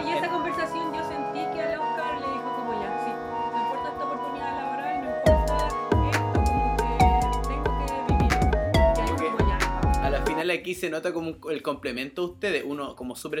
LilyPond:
<<
  \new Staff \with { instrumentName = "Flute" } { \time 4/4 \key gis \minor \tempo 4 = 138 ais''8 b''8 cis'''8 b''8 ais''8 gis''8 fis''8 e''8 | ais''8 b''8 cis'''8 b''8 ais''8 gis''4 ais''8 | ais''8 b''8 cis'''8 b''8 ais''8 gis''8 fis''8 dis''8 | ais''8 b''8 cis'''8 b''8 ais''8 gis''4 ais''8 |
ais''8 b''8 cis'''8 b''8 ais''8 gis''8 fis''8 dis''8 | ais''8 b''8 cis'''8 b''8 ais''8 gis''4 ais''8 | }
  \new Staff \with { instrumentName = "Synth pluck" } { \time 4/4 \key gis \minor r1 | r1 | r1 | dis''4 r2. |
fis''4 r2. | e''4 r2. | }
  \new Staff \with { instrumentName = "Accordion" } { \time 4/4 \key gis \minor e'1 | fis'1~ | fis'1 | gis'1~ |
gis'1 | fis'1 | }
  \new Staff \with { instrumentName = "Accordion" } { \clef bass \time 4/4 \key gis \minor <cis e gis>1 | <dis ais b>1~ | <dis ais b>1~ | <dis ais b>1~ |
<dis ais b>1 | <e cis'>1 | }
  \new Staff \with { instrumentName = "808-style bass" } { \clef bass \time 4/4 \key gis \minor r1 | r1 | r1 | gis,,8. fis,,16 r8 gis,4 dis,8 gis,,4 |
gis,,8 gis,,4 gis,,8 r8 gis,,16 gis,,16 gis,,16 gis,,8 gis,16 | fis,,8. fis,16 r8 fis,,8. e,,16 fis,,8 fis,,8 r8 | }
  \new DrumStaff \with { instrumentName = "Drums" } \drummode { \time 4/4 r4 r4 r4 r4 | r4 r4 r4 r4 | r4 r4 r4 r4 | <hh bd>8 hh16 hh16 hh8 <bd ss>8 <hc hh>8 bd16 hh16 r8 <hh ss>8 |
<hh bd>8 hh16 hh16 hh8 ss8 hh8 bd16 bd16 hc16 <hh bd>16 ss8 | <hh bd>8 hh16 hh16 hh8 <bd ss>8 <hc hh>8 bd16 hh16 r8 <hh ss>8 | }
>>